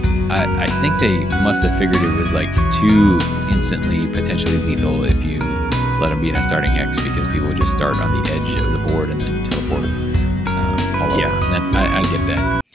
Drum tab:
TB |x-x-x-x-x-x-x---|x-x-x-x-x-x-x---|x-x-x-x-x-x-x---|x-x-x-x-x-x-x---|
SD |----o-------o---|----o-------o---|----o-------o---|----o-------o---|
FT |o--o----o----oo-|o--o----o----oo-|o--o----o----oo-|o--o----o----oo-|
BD |o---------o-----|o-----o---------|o---------o-----|o-----o---------|

TB |x-x-x-x-x-x-x---|
SD |----o-------o---|
FT |o--o----o----oo-|
BD |o---------o-----|